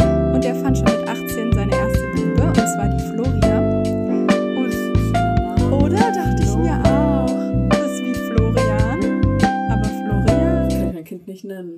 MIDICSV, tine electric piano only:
0, 0, Header, 1, 2, 480
1, 0, Start_track
1, 0, Time_signature, 4, 2, 24, 8
1, 0, Tempo, 857143
1, 6119, End_track
2, 0, Start_track
2, 0, Title_t, "Tine electric piano"
2, 0, Program_c, 0, 4
2, 0, Control_c, 0, 64, 127
2, 0, Note_on_c, 0, 53, 74
2, 0, Note_on_c, 0, 60, 66
2, 0, Note_on_c, 0, 71, 49
2, 0, Note_on_c, 0, 76, 57
2, 5, Note_on_c, 0, 62, 69
2, 6, Control_c, 0, 64, 0
2, 12, Note_on_c, 0, 64, 66
2, 19, Note_on_c, 0, 67, 91
2, 98, Control_c, 0, 64, 127
2, 121, Note_off_c, 0, 76, 0
2, 123, Note_off_c, 0, 71, 0
2, 887, Note_off_c, 0, 53, 0
2, 890, Note_off_c, 0, 60, 0
2, 893, Note_off_c, 0, 62, 0
2, 897, Note_off_c, 0, 64, 0
2, 900, Note_off_c, 0, 67, 0
2, 1192, Note_on_c, 0, 53, 62
2, 1199, Note_on_c, 0, 60, 56
2, 1205, Note_on_c, 0, 62, 55
2, 1212, Note_on_c, 0, 52, 61
2, 1218, Note_on_c, 0, 69, 67
2, 1864, Note_off_c, 0, 53, 0
2, 1868, Note_off_c, 0, 60, 0
2, 1871, Note_off_c, 0, 62, 0
2, 1874, Note_off_c, 0, 52, 0
2, 1877, Note_off_c, 0, 69, 0
2, 1912, Note_on_c, 0, 55, 75
2, 1920, Note_on_c, 0, 59, 75
2, 1926, Control_c, 0, 64, 0
2, 1926, Note_on_c, 0, 62, 67
2, 1933, Note_on_c, 0, 65, 68
2, 1940, Note_on_c, 0, 69, 89
2, 2035, Control_c, 0, 64, 127
2, 2256, Note_off_c, 0, 55, 0
2, 2260, Note_off_c, 0, 59, 0
2, 2263, Note_off_c, 0, 62, 0
2, 2267, Note_off_c, 0, 65, 0
2, 2270, Note_off_c, 0, 69, 0
2, 2287, Note_on_c, 0, 55, 54
2, 2292, Note_on_c, 0, 59, 56
2, 2299, Note_on_c, 0, 62, 57
2, 2305, Note_on_c, 0, 65, 56
2, 2312, Note_on_c, 0, 67, 62
2, 3057, Note_off_c, 0, 55, 0
2, 3059, Note_off_c, 0, 59, 0
2, 3063, Note_off_c, 0, 62, 0
2, 3066, Note_off_c, 0, 65, 0
2, 3069, Note_off_c, 0, 67, 0
2, 3113, Note_on_c, 0, 55, 59
2, 3119, Note_on_c, 0, 59, 60
2, 3127, Note_on_c, 0, 62, 58
2, 3134, Note_on_c, 0, 65, 60
2, 3140, Note_on_c, 0, 71, 76
2, 3785, Note_off_c, 0, 55, 0
2, 3787, Note_off_c, 0, 59, 0
2, 3791, Note_off_c, 0, 62, 0
2, 3795, Note_off_c, 0, 65, 0
2, 3798, Note_off_c, 0, 71, 0
2, 3830, Note_on_c, 0, 55, 75
2, 3837, Note_on_c, 0, 60, 77
2, 3843, Note_on_c, 0, 62, 72
2, 3845, Control_c, 0, 64, 0
2, 3849, Note_on_c, 0, 64, 75
2, 3857, Note_on_c, 0, 71, 86
2, 3950, Control_c, 0, 64, 127
2, 4726, Note_off_c, 0, 55, 0
2, 4729, Note_off_c, 0, 60, 0
2, 4732, Note_off_c, 0, 62, 0
2, 4735, Note_off_c, 0, 64, 0
2, 4739, Note_off_c, 0, 71, 0
2, 5033, Note_on_c, 0, 55, 64
2, 5040, Note_on_c, 0, 60, 61
2, 5046, Note_on_c, 0, 62, 58
2, 5054, Note_on_c, 0, 64, 61
2, 5060, Note_on_c, 0, 72, 78
2, 5704, Note_off_c, 0, 55, 0
2, 5708, Note_off_c, 0, 60, 0
2, 5711, Note_off_c, 0, 62, 0
2, 5715, Note_off_c, 0, 64, 0
2, 5718, Note_off_c, 0, 72, 0
2, 5751, Note_on_c, 0, 55, 84
2, 5759, Note_on_c, 0, 60, 75
2, 5766, Note_on_c, 0, 62, 73
2, 5772, Note_on_c, 0, 64, 68
2, 5778, Note_on_c, 0, 71, 87
2, 6096, Note_off_c, 0, 55, 0
2, 6100, Note_off_c, 0, 60, 0
2, 6103, Note_off_c, 0, 62, 0
2, 6106, Note_off_c, 0, 64, 0
2, 6109, Note_off_c, 0, 71, 0
2, 6119, End_track
0, 0, End_of_file